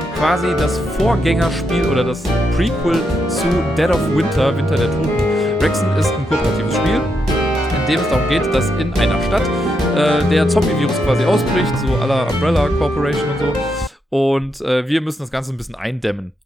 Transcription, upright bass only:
0.00 muted upright bass stroke soft
0.15 0.56 D2 medium
0.57 0.82 C2 medium
0.84 muted upright bass stroke soft
1.00 1.40 B1 medium
1.41 1.82 A1 medium
1.82 2.23 G1 medium
2.25 2.66 A#1 medium
2.67 2.92 C2 medium
2.95 muted upright bass stroke soft
3.09 3.50 D2 medium
3.52 3.92 D#2 medium
3.93 4.33 G#2 medium
4.35 4.76 G2 medium
4.77 5.02 D#2 medium
5.04 muted upright bass stroke soft
5.19 5.59 G#2 medium
5.61 6.01 G2 medium
6.02 6.43 D#2 medium
6.44 6.85 G#1 medium
6.86 7.00 A1 medium
7.00 7.13 G1 medium
7.14 7.27 D#1 medium
7.28 7.69 C2 medium
7.70 8.11 D2 medium
8.12 8.37 A1 medium
8.40 muted upright bass stroke soft
8.54 8.94 G1 medium
8.96 9.09 A#1 medium
9.09 9.22 G1 medium
9.23 9.36 F1 medium
9.37 9.77 D2 medium
9.79 10.19 D#2 medium
10.20 10.61 F2 medium
10.61 11.02 G#2 medium
11.04 11.44 A#2 medium
11.45 11.70 C3 medium
11.72 muted upright bass stroke soft
11.87 12.28 A#2 medium
12.29 12.70 F2 medium
12.71 13.11 D2 medium
13.13 13.53 C2 medium
13.54 13.88 A1 medium

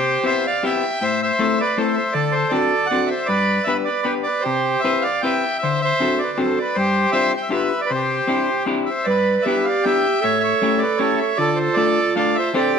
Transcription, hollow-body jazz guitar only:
0.00 0.16 C3 medium
0.23 0.45 B3 medium
0.23 0.45 C4 medium
0.23 0.45 E4 soft
0.23 0.45 G4 medium
0.63 0.84 B3 medium
0.63 0.84 C4 medium
0.63 0.84 E4 medium
0.63 0.84 G4 medium
1.01 1.31 A2 medium
1.39 1.60 A3 medium
1.39 1.60 C4 medium
1.39 1.60 E4 medium
1.39 1.60 A4 medium
1.77 1.98 A3 medium
1.77 1.98 C4 soft
1.77 1.98 E4 medium
1.77 1.98 A4 medium
2.15 2.43 D3 medium
2.51 2.72 C4 medium
2.51 2.73 D4 medium
2.51 2.73 F#4 medium
2.51 2.73 A4 medium
2.91 3.12 C4 medium
2.91 3.12 D4 medium
2.91 3.12 F#4 medium
2.91 3.12 A4 medium
3.29 3.58 G2 medium
3.67 3.88 B3 medium
3.67 3.88 D4 medium
3.67 3.88 G4 soft
3.67 3.88 B4 medium
4.05 4.26 B3 medium
4.05 4.26 D4 soft
4.05 4.27 G4 medium
4.05 4.27 B4 medium
4.46 4.75 C3 medium
4.84 5.05 C4 medium
4.84 5.05 E4 medium
4.84 5.05 G4 soft
4.84 5.05 B4 medium
5.23 5.44 C4 medium
5.23 5.44 E4 soft
5.23 5.44 G4 soft
5.23 5.44 B4 medium
5.63 5.91 D3 medium
6.00 6.20 C4 medium
6.00 6.21 D4 medium
6.00 6.21 F#4 medium
6.00 6.21 A4 medium
6.38 6.58 C4 medium
6.38 6.58 D4 medium
6.38 6.58 F#4 medium
6.38 6.58 A4 medium
6.76 7.05 G2 medium
7.13 7.34 C4 medium
7.13 7.34 D4 medium
7.13 7.34 F4 medium
7.13 7.34 G4 medium
7.50 7.71 B3 medium
7.50 7.71 D4 medium
7.50 7.72 F4 medium
7.50 7.72 G4 medium
7.91 8.20 C3 medium
8.27 8.49 C4 medium
8.27 8.49 D4 medium
8.27 8.49 E4 medium
8.27 8.49 G4 medium
8.66 8.88 C4 medium
8.66 8.88 D4 medium
8.66 8.88 E4 medium
8.66 8.88 G4 medium
9.07 9.36 G2 medium
9.46 9.67 B3 medium
9.46 9.67 D4 medium
9.46 9.67 E4 medium
9.46 9.67 G4 medium
9.85 10.06 B3 medium
9.85 10.06 D4 medium
9.85 10.06 E4 soft
9.85 10.06 G4 medium
10.24 10.53 A2 medium
10.62 10.83 A3 medium
10.62 10.82 C#4 medium
10.62 10.83 E4 soft
10.62 10.83 G4 medium
10.99 11.20 A3 medium
10.99 11.20 C#4 medium
10.99 11.21 E4 soft
10.99 11.21 G4 medium
11.38 11.68 D3 medium
11.76 11.98 A3 medium
11.76 11.98 D4 medium
11.76 11.98 F4 medium
11.76 11.98 A4 medium
12.16 12.36 A3 medium
12.16 12.37 D4 medium
12.16 12.37 F4 soft
12.16 12.37 A4 medium
12.54 12.78 C4 medium
12.54 12.78 D4 medium
12.54 12.78 G4 medium
12.54 12.78 C5 medium

